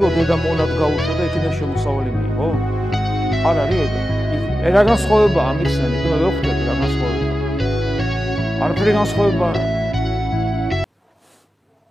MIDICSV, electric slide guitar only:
0, 0, Header, 1, 2, 480
1, 0, Start_track
1, 0, Tempo, 779221
1, 1080, Time_signature, 4, 2, 24, 8
1, 6679, End_track
2, 0, Start_track
2, 0, Title_t, "Electric slide guitar"
2, 0, Program_c, 0, 29
2, 0, Note_on_c, 0, 71, 97
2, 123, Note_on_c, 0, 73, 93
2, 128, Note_off_c, 0, 71, 0
2, 363, Note_on_c, 0, 71, 89
2, 369, Note_off_c, 0, 73, 0
2, 605, Note_on_c, 0, 75, 86
2, 609, Note_off_c, 0, 71, 0
2, 938, Note_off_c, 0, 75, 0
2, 1809, Note_on_c, 0, 78, 103
2, 2050, Note_on_c, 0, 76, 102
2, 2052, Note_off_c, 0, 78, 0
2, 2287, Note_off_c, 0, 76, 0
2, 2290, Note_on_c, 0, 75, 97
2, 3006, Note_off_c, 0, 75, 0
2, 3008, Note_on_c, 0, 73, 94
2, 3481, Note_off_c, 0, 73, 0
2, 3483, Note_on_c, 0, 71, 85
2, 3966, Note_off_c, 0, 71, 0
2, 3968, Note_on_c, 0, 73, 89
2, 4203, Note_on_c, 0, 68, 85
2, 4212, Note_off_c, 0, 73, 0
2, 4682, Note_on_c, 0, 71, 84
2, 4696, Note_off_c, 0, 68, 0
2, 4924, Note_on_c, 0, 73, 91
2, 4928, Note_off_c, 0, 71, 0
2, 5398, Note_off_c, 0, 73, 0
2, 5401, Note_on_c, 0, 75, 84
2, 5764, Note_off_c, 0, 75, 0
2, 5764, Note_on_c, 0, 73, 84
2, 5878, Note_off_c, 0, 73, 0
2, 5881, Note_on_c, 0, 76, 91
2, 6104, Note_off_c, 0, 76, 0
2, 6123, Note_on_c, 0, 78, 90
2, 6601, Note_on_c, 0, 76, 85
2, 6616, Note_off_c, 0, 78, 0
2, 6679, Note_off_c, 0, 76, 0
2, 6679, End_track
0, 0, End_of_file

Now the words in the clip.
რომ დედა მონად გაუშვა და იქიდან შემოსავალი მიიღო? არ არის ეგა. იგივე. რა განსხვავება ამიხსენით? მე ვერ ხვდები რა განსხვავება. არაფერი განსხვავება არ არის.